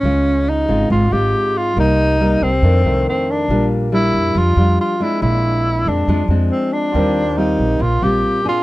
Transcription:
<<
  \new Staff \with { instrumentName = "Grand piano" } { \time 4/4 \key bes \lydian \tempo 4 = 139 r1 | r1 | r1 | r1 |
<f' g' bes' c''>1 | }
  \new Staff \with { instrumentName = "Tenor saxophone" } { \time 4/4 \key bes \lydian des'4 ees'4 f'8 g'4 f'8 | ees'4. c'4. c'8 d'8~ | d'8 r8 e'4 f'4 f'8 e'8 | e'4. d'4 r8 c'8 d'8~ |
d'4 ees'4 f'8 g'4 f'8 | }
  \new Staff \with { instrumentName = "Nylon-string guitar" } { \time 4/4 \key bes \lydian << { <aes f'>4. <aes c' f'>4 <aes c' f'>4. | <g bes ees'>4 <g bes ees'>8 r8 <ees a d'>8 <ees a d'>4. | <g d' f'>4 <g d'>4. <g d' f'>4 <aes c' d'>8~ | <aes c' d'>4. <aes c' d'>8 <aes c' d'>8 <aes c' d'>4. |
<g c' f'>8 r8 <g c' f'>4 r8 <g c' f'>4 <c' d' aes'>8 | } \\ { des2 aes,2 | c2 f,2 | bes,2 f2 | bes,2 f2 |
ees2 bes,2 | } >> }
  \new Staff \with { instrumentName = "Upright bass" } { \clef bass \time 4/4 \key bes \lydian des,4. aes,,8 aes,,8 aes,,8 r4 | c,4. c,8 f,8 c,8 r4 | bes,,4. f,8 f,8 f,8 r4 | bes,,4. f,8 f,8 f,8 r4 |
ees,4. bes,,8 bes,,8 bes,,8 r4 | }
>>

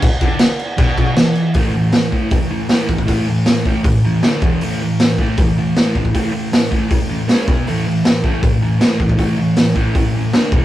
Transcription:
<<
  \new Staff \with { instrumentName = "Distorted electric guitar" } { \clef bass \time 4/4 \key d \major \tempo 4 = 157 r8 d8 r4 b,4 e4 | <a, e a>8 <a, e>8 <a, e>8 <a, e a>8 <a, e>8 <a, e>8 <a, e a>8 <a, e>8 | <a, e a>8 <a, e>8 <a, e>8 <a, e a>8 <a, e>8 <a, e>8 <d a d'>8 <e, b, e>8 | <a, e a>8 <a, e>8 <a, e>8 <a, e a>8 <a, e>8 <a, e>8 <a, e a>8 <a, e>8 |
<a, e a>8 <a, e>8 <a, e>8 <a, e a>8 <a, e>8 <a, e>8 <cis gis cis'>8 <b, fis b>8 | <a, e a>8 <a, e>8 <a, e>8 <a, e a>8 <a, e>8 <a, e>8 <a, e a>8 <a, e>8 | <a, e a>8 <a, e>8 <a, e>8 <a, e a>8 <a, e>8 <a, e>8 <d a d'>8 <e, b, e>8 | }
  \new DrumStaff \with { instrumentName = "Drums" } \drummode { \time 4/4 <cymc bd>8 <cymc bd>8 <cymc sn>8 cymc8 <cymc bd>8 <cymc bd>8 <cymc sn>8 cymc8 | <hho bd>4 <hho sn>8 bd8 <hho bd>4 <hho sn>8 bd16 bd16 | <hho bd>4 <hho sn>8 bd8 <hho bd>4 <hho sn>8 bd8 | hho4 <hho sn>8 bd8 <hho bd>4 <hho sn>8 bd16 bd16 |
<hho bd>4 <hho sn>8 bd8 <hho bd>4 <hho sn>8 bd8 | hho4 <hho sn>8 bd8 <hho bd>4 <hho sn>8 bd16 bd16 | <hho bd>4 <hho sn>8 bd8 <hho bd>4 <hho sn>8 bd8 | }
>>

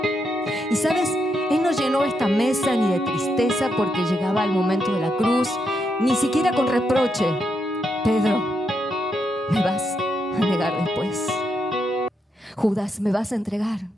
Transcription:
\new Staff \with { instrumentName = "Clean electric guitar" } { \time 4/4 \key b \major \tempo 4 = 139 <dis' gis'>8 <dis' fis'>8 <dis' gis'>4 <dis' fis'>4 <dis' fis'>4 | <cis' gis'>8 <dis' fis'>8 <cis' gis'>4 <cis' fis'>4 <cis' fis'>4 | <dis' gis'>8 <dis' fis'>8 <dis' gis'>4 <dis' fis'>4 <b fis'>4 | <e' g'>8 <dis' fis'>8 <e' g'>4 <b fis'>4 <b fis'>4 |
<dis' gis'>8 <dis' fis'>8 <dis' gis'>4 <dis' fis'>4 <dis' fis'>4 | <cis' gis'>8 <dis' fis'>8 <cis' gis'>4 <cis' fis'>4 <cis' fis'>4 | <dis' gis'>8 <dis' fis'>8 <dis' gis'>4 <dis' fis'>4 <b fis'>4 | }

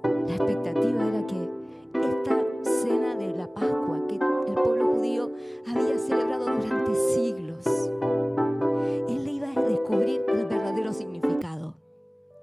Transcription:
\new Staff \with { instrumentName = "Synth stab" } { \time 4/4 \key c \lydian \tempo 4 = 126 <b, d' e' g' b'>8 r16 <b, d' e' g' b'>8 r16 <b, d' e' g' b'>16 r16 <c' e' g' a'>4 r4 | <c' e' g' b'>8 r16 <c' e' g' a'>8 r16 <c' e' g' b'>16 r16 <c' e' g' a'>4 r8 <c' d' fis' a'>8~ | <c' d' fis' a'>8 r16 <c' d' fis' c''>8 r16 <c' d' fis' c''>16 r16 <c' d' fis' a'>4 r4 | <c' e' g' a'>8 r16 <c' e' g' a'>8 r16 <c' e' g' a'>16 r16 <c' e' g' c''>4 r4 |
<b, d' e' g' b'>8 r16 <b, d' e' g' b'>8 r16 <b, d' e' g' a'>16 r16 <b, d' e' g' b'>4 r4 | <c' e' g' b'>8 r16 <c' e' g' b'>8 r16 <c' e' g' d''>16 r16 <c' e' g' a'>4 r8 <c' d' fis' a'>8 | }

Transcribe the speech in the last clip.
la expectativa era que esta cena de la Pascua que el pueblo judío había celebrado durante siglos, él le iba a descubrir el verdadero significado.